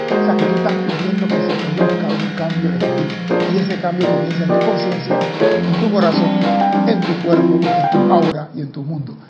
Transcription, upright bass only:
0.10 0.39 G#2 medium
0.40 0.69 F2 medium
0.70 0.99 F#2 medium
1.00 1.29 G#2 medium
1.29 1.59 C#2 medium
1.61 1.90 F2 medium
1.91 2.20 G#2 medium
2.21 2.50 G2 medium
2.50 2.79 F2 medium
2.81 3.10 C2 medium
3.11 3.40 A#1 medium
3.40 3.70 G#1 medium
3.70 4.00 G1 medium
4.00 4.17 A#1 loud
4.30 4.60 F2 medium
4.60 4.90 D2 medium
4.91 5.20 C2 medium
5.21 5.50 D#2 loud
5.51 5.80 F2 medium
5.82 6.11 G#2 medium
6.12 6.41 F2 medium
6.42 6.59 G2 medium
6.72 7.01 F2 medium
7.02 7.31 A#1 medium
7.32 7.61 D2 medium
7.61 7.79 C2 medium
7.80 muted upright bass stroke soft
7.92 8.21 C#2 medium
8.22 8.32 A#1 medium

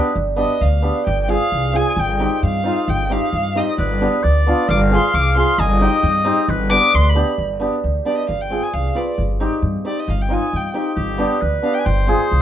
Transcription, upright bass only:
0.16 0.43 G1 medium
0.61 0.88 D2 medium
1.07 1.34 G1 loud
1.52 1.79 C2 medium
1.97 2.24 G1 loud
2.43 2.70 G2 medium
2.88 3.15 G1 loud
3.33 3.60 G2 medium
3.78 4.06 G1 loud
4.24 4.51 D2 medium
4.69 4.96 G1 loud
5.14 5.41 C2 medium
5.58 5.85 G1 loud
6.03 6.30 G2 loud
6.48 6.75 G1 loud
6.94 7.21 D2 loud
7.38 7.65 G1 medium
7.84 7.97 D2 medium
8.29 8.56 G1 medium
8.74 8.87 C2 medium
9.18 9.45 G1 medium
9.62 9.76 G2 medium
10.08 10.35 G1 medium
10.53 10.66 G2 medium
10.97 11.23 G1 medium
11.42 11.55 D2 medium
11.86 12.13 G1 loud
12.31 12.41 C2 medium

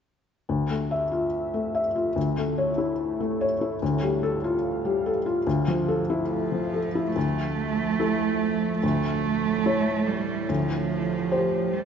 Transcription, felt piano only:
0.49 2.12 D2 soft
0.70 1.04 A3 soft
0.91 1.24 E5 soft
1.12 1.78 F4 soft
1.54 1.87 A3 soft
1.75 2.07 E5 soft
1.96 2.16 F4 soft
2.16 3.77 D2 soft
2.38 2.70 A3 soft
2.58 2.91 C#5 soft
2.78 3.44 E4 soft
3.20 3.53 A3 soft
3.41 3.73 C#5 soft
3.61 3.81 E4 soft
3.82 5.42 D2 soft
4.02 4.35 G3 soft
4.23 4.55 A4 soft
4.44 5.09 F4 soft
4.85 5.17 G3 soft
5.06 5.38 A4 soft
5.26 5.46 F4 soft
5.47 7.12 D2 soft
5.68 6.01 F3 soft
5.88 6.22 A4 soft
6.10 6.78 E4 soft
6.52 6.86 F3 soft
6.74 7.08 A4 soft
6.95 7.16 E4 soft
7.16 8.79 D2 soft
8.00 8.79 E4 soft
8.00 8.79 A4 soft
8.83 10.45 D2 soft
9.66 10.45 E4 soft
9.66 10.45 C#5 soft
10.49 11.85 D2 soft
11.31 11.85 G4 soft
11.31 11.85 C5 soft

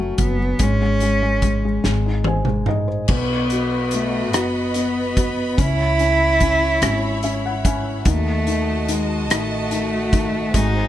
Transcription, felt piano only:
0.00 0.18 F#3 medium
0.00 0.57 C#4 soft
0.18 0.37 F#3 soft
0.39 0.59 F#3 soft
0.59 0.80 G#3 medium
0.82 1.01 G#3 soft
1.02 1.21 G#3 soft
1.22 1.42 G#3 soft
1.44 1.63 G#3 soft
1.65 1.83 G#3 soft
1.85 2.46 G#3 soft
2.06 2.66 D#4 soft
2.27 2.86 C5 soft
2.27 2.65 G#5 soft
2.47 3.08 G#3 soft
2.68 3.08 D#4 soft
2.68 3.07 D#5 soft
2.88 3.08 C5 soft
3.10 3.92 B3 soft
3.52 4.33 F#4 soft
3.94 4.74 B3 soft
4.35 5.15 F#4 soft
4.76 5.56 B3 soft
5.17 5.57 F#4 soft
5.57 5.98 C#4 soft
6.00 6.41 C#4 soft
6.42 6.81 C#4 soft
6.83 7.22 C#4 soft
7.24 7.65 C#4 soft
7.24 7.43 E5 medium
7.46 7.64 F#5 medium
7.66 8.05 C#4 soft
7.66 8.04 G#5 medium
8.07 8.46 D#3 medium
8.47 8.87 D#3 soft
8.88 9.28 D#3 medium
9.30 9.70 D#3 soft
9.71 10.11 D#3 soft
10.13 10.53 D#3 soft
10.54 10.88 G#3 medium

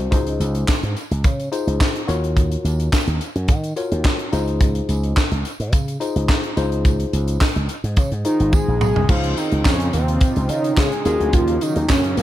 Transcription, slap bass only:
0.12 0.36 C#2 loud
0.40 0.63 C#2 loud
0.83 0.94 G#2 medium
1.11 1.22 C#2 loud
1.24 1.48 C#3 loud
1.67 1.78 C#2 medium
2.08 2.55 D#2 medium
2.64 2.88 D#2 loud
3.07 3.18 D#2 medium
3.35 3.50 F#2 loud
3.49 3.72 D#3 loud
3.92 4.03 D#2 medium
4.33 4.80 C#2 medium
4.89 5.12 C#2 loud
5.31 5.43 C#2 medium
5.60 5.73 G#2 medium
5.73 5.96 C#3 loud
6.16 6.27 C#2 medium
6.57 7.04 C#2 loud
7.13 7.37 C#2 loud
7.56 7.67 C#2 medium
7.84 7.95 G#2 medium
7.97 8.10 C#3 loud
8.12 8.23 G#2 medium
8.40 8.51 G#1 medium
8.68 8.79 A#1 medium
8.81 8.94 B1 medium
8.96 9.07 C2 medium
9.09 9.33 C#2 loud
9.52 9.63 C#2 medium
9.65 9.89 F2 medium
9.93 10.17 D#2 loud
10.36 10.47 C#2 medium
10.50 10.73 C#3 loud
10.77 10.90 C#3 loud
11.05 11.18 D#2 loud
11.20 11.31 D2 medium
11.33 11.57 D#2 loud
11.76 11.87 D#2 medium
11.90 12.13 F#2 medium
12.17 12.22 F2 loud

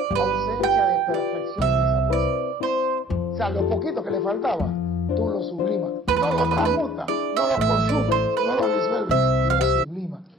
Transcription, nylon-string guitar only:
0.10 0.58 G3 medium
0.59 0.99 F4 soft
0.59 0.99 G4 soft
0.59 1.00 B4 soft
1.09 1.49 F4 soft
1.09 1.49 G4 soft
1.09 1.49 B4 soft
1.60 2.08 C3 medium
2.10 2.50 C4 soft
2.10 2.50 E4 soft
2.10 2.50 B4 soft
2.60 3.00 C4 soft
2.60 3.00 E4 soft
2.60 3.01 C5 soft
3.09 3.58 F3 soft
3.60 4.00 F4 soft
3.60 4.00 G4 soft
3.60 4.00 A4 soft
4.10 4.49 F4 soft
4.10 4.50 G4 soft
4.10 4.50 A4 soft
4.59 5.07 F3 medium
5.09 5.48 D4 soft
5.09 5.49 F4 soft
5.09 5.49 C5 soft
5.58 5.98 D4 soft
5.58 5.98 F4 soft
5.58 5.98 C5 soft
6.08 6.56 E3 medium
6.57 6.97 D4 soft
6.57 6.98 E4 soft
6.57 6.97 G#4 soft
7.08 7.48 D4 soft
7.08 7.48 E4 soft
7.08 7.48 G#4 soft
7.58 8.06 A3 medium
8.08 8.48 E4 soft
8.08 8.49 A4 soft
8.08 8.49 C5 soft
8.60 9.00 E4 soft
8.60 9.00 A4 soft
8.60 9.00 C5 soft
9.11 9.59 C4 medium
9.61 9.85 G4 soft
9.61 9.85 C5 soft
9.61 9.85 E5 soft

